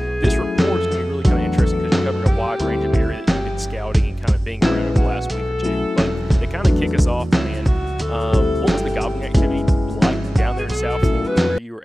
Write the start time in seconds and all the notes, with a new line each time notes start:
Already playing: B1 G#4
0.23 F#3 A3 C#4 E4, kick, shaker
0.46 muted picked electric bass stroke
0.58 F2 A4, snare, closed hi-hat
0.91 snare, shaker
1.24 E2 F#3 A3 B3 D4 F#4, kick, closed hi-hat
1.58 A4, kick, shaker
1.92 F#2, snare, closed hi-hat
2.26 G4, kick, shaker
2.48 muted picked electric bass stroke
2.59 D2 G3 A3 C4 E4, closed hi-hat
2.94 E4, kick, shaker
3.27 G1 G4, snare, closed hi-hat
3.62 shaker
3.95 F#1, kick, closed hi-hat
4.28 kick, closed hi-hat, shaker
4.61 A#1 G#3 B3 C#4 E4, snare, closed hi-hat
4.96 F#4, kick, shaker
5.30 B1 A4, closed hi-hat
5.63 F#3 A3 C#4 E4, shaker
5.98 E1, snare, closed hi-hat
6.30 kick, snare, closed hi-hat, shaker
6.64 E2 F#3 A3 B3 D4, kick, closed hi-hat, shaker
6.87 shaker
6.98 kick, shaker
7.20 high conga, shaker
7.31 C#2 E4, snare, closed hi-hat, shaker
7.54 shaker
7.65 F#4, kick, low conga, shaker
7.87 shaker
7.99 D2 A4, closed hi-hat, low conga, shaker
8.20 shaker
8.32 G3 A3 C4 E4, kick, shaker
8.55 high conga, shaker
8.67 G1 G4, snare, closed hi-hat, shaker
8.88 high conga, shaker
9.01 low conga, shaker
9.22 shaker
9.34 F#1 G#3 B3 C#4 E4, kick, closed hi-hat, shaker
9.57 shaker
9.68 kick, shaker
9.70 shaker
9.90 high conga, shaker
10.02 G#1 E4, snare, closed hi-hat, shaker
10.24 shaker
10.36 F#4, kick, low conga, shaker
10.57 G#4, shaker
10.69 B1 A4, closed hi-hat, low conga, shaker
10.90 shaker
11.02 F#3 A3 C#4 E4, kick, shaker
11.24 B4, muted picked electric bass stroke, high conga, shaker
11.36 F2, snare, closed hi-hat, shaker